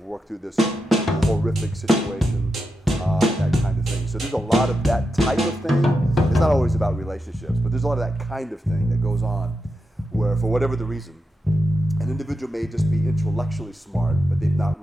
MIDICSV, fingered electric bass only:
0, 0, Header, 1, 3, 480
1, 0, Start_track
1, 0, Tempo, 660066
1, 892, Time_signature, 4, 2, 24, 8
1, 10719, End_track
2, 0, Start_track
2, 0, Title_t, "Fingered electric bass"
2, 0, Program_c, 0, 33
2, 894, Note_on_c, 0, 32, 74
2, 1195, Note_off_c, 0, 32, 0
2, 1610, Note_on_c, 0, 34, 81
2, 1807, Note_off_c, 0, 34, 0
2, 2223, Note_on_c, 0, 32, 77
2, 2313, Note_off_c, 0, 32, 0
2, 2464, Note_on_c, 0, 31, 75
2, 2569, Note_off_c, 0, 31, 0
2, 2569, Note_on_c, 0, 34, 84
2, 3068, Note_off_c, 0, 34, 0
2, 3286, Note_on_c, 0, 34, 71
2, 3484, Note_off_c, 0, 34, 0
2, 3529, Note_on_c, 0, 36, 74
2, 3636, Note_off_c, 0, 36, 0
2, 4381, Note_on_c, 0, 34, 74
2, 4471, Note_off_c, 0, 34, 0
2, 4492, Note_on_c, 0, 32, 80
2, 4688, Note_off_c, 0, 32, 0
2, 4727, Note_on_c, 0, 32, 79
2, 5031, Note_off_c, 0, 32, 0
2, 5447, Note_on_c, 0, 34, 67
2, 6030, Note_off_c, 0, 34, 0
2, 6298, Note_on_c, 0, 32, 70
2, 6389, Note_off_c, 0, 32, 0
2, 6403, Note_on_c, 0, 34, 79
2, 6905, Note_off_c, 0, 34, 0
2, 7376, Note_on_c, 0, 34, 67
2, 7955, Note_off_c, 0, 34, 0
2, 8338, Note_on_c, 0, 32, 79
2, 8835, Note_off_c, 0, 32, 0
2, 9292, Note_on_c, 0, 32, 80
2, 9874, Note_off_c, 0, 32, 0
2, 10144, Note_on_c, 0, 34, 78
2, 10234, Note_off_c, 0, 34, 0
2, 10252, Note_on_c, 0, 30, 67
2, 10449, Note_off_c, 0, 30, 0
2, 10492, Note_on_c, 0, 31, 73
2, 10719, Note_off_c, 0, 31, 0
2, 10719, End_track
3, 0, Start_track
3, 0, Title_t, "Muted fingered electric bass strokes"
3, 1254, Note_on_c, 9, 29, 42
3, 1327, Note_off_c, 9, 29, 0
3, 1497, Note_on_c, 9, 29, 36
3, 1570, Note_off_c, 9, 29, 0
3, 2087, Note_on_c, 9, 29, 40
3, 2159, Note_off_c, 9, 29, 0
3, 3179, Note_on_c, 9, 29, 42
3, 3252, Note_off_c, 9, 29, 0
3, 5103, Note_on_c, 9, 29, 39
3, 5175, Note_off_c, 9, 29, 0
3, 5339, Note_on_c, 9, 29, 36
3, 5412, Note_off_c, 9, 29, 0
3, 7017, Note_on_c, 9, 29, 39
3, 7090, Note_off_c, 9, 29, 0
3, 7265, Note_on_c, 9, 29, 37
3, 7337, Note_off_c, 9, 29, 0
3, 8944, Note_on_c, 9, 29, 38
3, 9017, Note_off_c, 9, 29, 0
3, 9180, Note_on_c, 9, 29, 39
3, 9253, Note_off_c, 9, 29, 0
3, 10719, End_track
0, 0, End_of_file